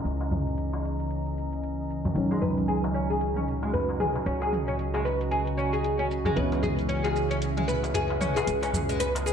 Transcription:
Already playing: C#3 E3 G#3 A#3 C#4 D#4 D#5 A#5
0.05 C#2, closed hi-hat, shaker
0.21 closed hi-hat, darbuka ka, darbuka tek, shaker
0.31 mid tom, darbuka dum, shaker
0.47 closed hi-hat, shaker
0.58 closed hi-hat, shaker
0.73 closed hi-hat, darbuka ka, darbuka tek, shaker
0.85 shaker
1.00 closed hi-hat, darbuka ka, shaker
1.11 closed hi-hat, shaker
1.26 closed hi-hat
1.38 shaker
1.53 closed hi-hat, shaker
1.63 closed hi-hat, shaker
1.90 shaker
2.05 closed hi-hat, mid tom, darbuka dum, shaker
2.13 C#2 D#3 F#3, closed hi-hat, shaker
2.17 C#4
2.31 G#3, closed hi-hat, darbuka tek, shaker
2.42 B4, mid tom, darbuka dum, shaker
2.58 F#4, closed hi-hat, shaker
2.68 G#4, closed hi-hat, shaker
2.84 closed hi-hat, darbuka ka, darbuka tek, shaker
2.94 C#4, shaker
3.10 G#4, closed hi-hat, shaker
3.21 closed hi-hat, shaker
3.36 C#4, closed hi-hat, mid tom
3.48 shaker
3.63 G#3, closed hi-hat, darbuka tek, shaker
3.73 B4, closed hi-hat, darbuka dum, shaker
3.89 darbuka ka, darbuka tek
4.00 G#4, mid tom, darbuka ka, shaker
4.15 closed hi-hat, darbuka tek, shaker
4.26 C#2 C#4, closed hi-hat, shaker
4.42 G#4, closed hi-hat, darbuka tek, shaker
4.53 mid tom, shaker
4.68 C#4, closed hi-hat, shaker
4.79 closed hi-hat, shaker
4.94 G#3, closed hi-hat, darbuka ka, darbuka tek, shaker
5.05 B4, shaker
5.21 closed hi-hat, darbuka ka, shaker
5.31 G#4, closed hi-hat, shaker
5.47 closed hi-hat
5.57 C#4, shaker
5.73 G#4, closed hi-hat, shaker
5.84 closed hi-hat, shaker
5.99 C#4
6.11 shaker
6.25 G#3, closed hi-hat, mid tom, darbuka dum, shaker
6.35 C#2 C#3 E3 G#3 B3 B4, closed hi-hat, shaker
6.39 C#4
6.52 closed hi-hat, darbuka tek, shaker
6.57 E5
6.63 G#4, mid tom, darbuka dum, shaker
6.79 closed hi-hat, shaker
6.89 C#4, closed hi-hat, shaker
7.00 G#4
7.04 G#4, closed hi-hat, darbuka ka, darbuka tek, shaker
7.16 shaker
7.31 C#4, closed hi-hat, shaker
7.42 closed hi-hat, shaker
7.57 G#3, closed hi-hat, mid tom
7.63 B4
7.68 B4, shaker
7.83 closed hi-hat, darbuka tek, shaker
7.94 G#4, closed hi-hat, darbuka dum, shaker
8.10 darbuka ka, darbuka tek
8.21 C#4, mid tom, darbuka ka, shaker
8.36 G#4, closed hi-hat, darbuka tek, shaker
8.47 C#2, closed hi-hat, shaker
8.63 C#4, closed hi-hat, darbuka ka, darbuka tek, shaker
8.73 mid tom, darbuka dum, shaker
8.89 G#3, closed hi-hat, shaker
9.00 B4, closed hi-hat, shaker
9.15 closed hi-hat, darbuka ka, darbuka tek, shaker
9.26 G#4, shaker

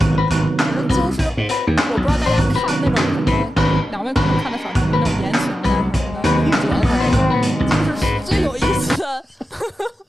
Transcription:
0.00 G#1 C3 D#3 F#3 B3, muted clean electric guitar stroke, kick, closed hi-hat
0.18 C4 F#4 B4
0.29 G#1 C3 D#3 F#3 B3, muted clean electric guitar stroke, closed hi-hat
0.46 muted clean electric guitar stroke
0.59 muted clean electric guitar stroke, snare, clap, closed hi-hat
0.89 C2 C4 F#4 B4, kick, closed hi-hat
1.07 muted clean electric guitar stroke
1.19 muted clean electric guitar stroke, kick, closed hi-hat
1.37 G#2
1.49 C4 F#4 B4, closed hi-hat
1.67 D#2, muted clean electric guitar stroke
1.78 muted clean electric guitar stroke, snare, clap, closed hi-hat
1.95 B1, muted clean electric guitar stroke
2.08 A#1, kick, open hi-hat
2.26 A1 C4 F#4 C5
2.38 G#1 C3 D#3 F#3 B3, muted clean electric guitar stroke, kick, closed hi-hat
2.56 C4 F#4 B4
2.68 C3 D#3 F#3 B3, muted clean electric guitar stroke, closed hi-hat
2.86 F#1, muted clean electric guitar stroke
2.97 F#2, muted clean electric guitar stroke, snare, clap, closed hi-hat
3.27 G#2 C4 F#4 B4, kick, closed hi-hat
3.47 muted clean electric guitar stroke
3.56 G#1 C3 D#3 F#3 B3 C4 F#4 B4, kick, snare, crash
4.16 G#1 C3 D#3 F#3 B3 C4 F#4 B4, kick, snare, crash
4.75 G#1 B2 D#3 F#3 B3, muted clean electric guitar stroke, kick, closed hi-hat
4.82 C3
4.93 C4 F#4 B4
5.05 G#1, muted clean electric guitar stroke, closed hi-hat
5.24 muted clean electric guitar stroke
5.34 muted clean electric guitar stroke, snare, clap, closed hi-hat
5.64 C2 F#3 C4 F#4 B4, kick, closed hi-hat
5.82 muted clean electric guitar stroke
5.94 G#3, muted clean electric guitar stroke, kick, closed hi-hat
6.12 muted slap bass stroke
6.24 D#2 C3 D#3 F#3 B3 C4 F#4 B4, closed hi-hat
6.41 muted clean electric guitar stroke
6.53 muted clean electric guitar stroke, snare, clap, closed hi-hat
6.71 C2, muted clean electric guitar stroke
6.83 A#1 B3, kick, open hi-hat
7.00 A1 C4 F#4 C5
7.12 G#1 C3 D#3 F#3 B3 C4, muted clean electric guitar stroke, kick, closed hi-hat
7.30 B3 C4 F#4 B4
7.42 muted clean electric guitar stroke, closed hi-hat
7.53 G#3
7.60 C2, muted clean electric guitar stroke
7.71 G#1, muted clean electric guitar stroke, snare, clap, closed hi-hat
7.93 G#3
8.01 G#2 C4 F#4 B4, kick, closed hi-hat
8.20 muted clean electric guitar stroke
8.31 D#2, muted clean electric guitar stroke, kick, closed hi-hat
8.61 G#2 C3 D#3 F#3 B3 C4 F#4 B4, kick, closed hi-hat
8.80 muted clean electric guitar stroke
8.91 muted clean electric guitar stroke, snare, clap, closed hi-hat

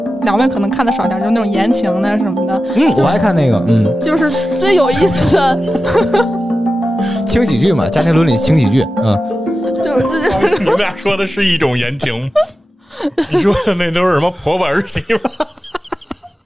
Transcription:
Already playing: A#4 D5
0.06 C4 E5
0.22 C4 A5
0.39 C5 A5
0.55 C4 C5
0.71 C4 A5
0.88 G5 A5
1.04 A3 C5 A5
1.21 F5
1.37 A4
1.54 A3 E4
1.71 C5 F5
1.87 C5 E5 F5
2.04 C4 F5
2.20 C4 A5
2.37 C5 A5
2.53 C4 C5
2.70 C4 A5
2.86 G5 A5
3.03 F3 C5 A5
3.19 D5
3.36 F4
3.52 F3 C4 D5
3.69 A4 D5
3.85 A4 C5 D5
4.01 C4 D5
4.18 C4 A5
4.34 C5 A5
4.51 C4 C5
4.67 C4 A5
4.84 G5 A5
5.01 F3 C5 A5
5.18 D5
5.34 F4 G4
5.51 F3 C4 D5
5.67 A4 D5
5.83 A4 C5 D5
6.00 A#3 D5
6.17 A#3 G5
6.33 G5
6.50 A#3 A#4
6.66 A#3 G5
6.82 F5 G5
6.98 G3 A#4 G5
7.16 E5
7.32 G4 A4
7.48 G3 D4 E5
7.65 A#4 E5
7.81 A#4 D5 E5
7.98 C4 E5
8.15 C4 A5
8.31 C5 A5
8.47 C4 C5
8.64 C4 A5
8.81 A5
8.97 A3 C5 A5
9.14 F5
9.30 A4 A#4
9.46 C4 E4 F4
9.63 C5 F5
9.79 C5 E5 F5
9.96 C4 C5 F5
10.01 C5 C6

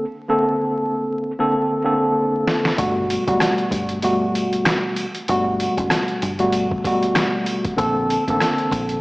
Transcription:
0.29 D3 A#3 C4 A4
1.39 D3 A#3 C4 A4
1.84 D3 A#3 C4 A4
2.47 snare
2.65 snare
2.77 G1 B2 G3 A3 F#4, kick, closed hi-hat, sleigh bells
3.10 closed hi-hat, sleigh bells
3.27 F#1 B2 G3 A3 F#4, kick, closed hi-hat
3.40 cross-stick, snare, closed hi-hat, sleigh bells
3.58 closed hi-hat
3.71 G1, kick, closed hi-hat, sleigh bells
3.89 closed hi-hat
4.02 B2 G3 A3 F#4, closed hi-hat, sleigh bells
4.35 closed hi-hat, sleigh bells
4.53 closed hi-hat
4.65 cross-stick, snare, closed hi-hat, sleigh bells
4.96 closed hi-hat, sleigh bells
5.15 closed hi-hat
5.28 G1 B2 G3 A3 F#4, closed hi-hat, sleigh bells
5.60 closed hi-hat, sleigh bells
5.78 F#1, kick, closed hi-hat
5.90 cross-stick, snare, closed hi-hat, sleigh bells
6.08 closed hi-hat
6.22 G1, closed hi-hat, sleigh bells
6.39 B2 G3 A3 F#4, closed hi-hat
6.52 closed hi-hat, sleigh bells
6.71 kick
6.84 B2 G3 A3 F#4, kick, closed hi-hat, sleigh bells
7.03 closed hi-hat
7.15 cross-stick, snare, closed hi-hat, sleigh bells
7.46 closed hi-hat, sleigh bells
7.65 kick, closed hi-hat
7.77 A#1 D3 A#3 C4 A4, kick, closed hi-hat, sleigh bells
8.10 closed hi-hat, sleigh bells
8.28 A1 D3 A#3 C4 A4, kick, closed hi-hat
8.40 cross-stick, snare, closed hi-hat, sleigh bells
8.58 closed hi-hat
8.71 A#1, kick, closed hi-hat, sleigh bells
8.89 closed hi-hat

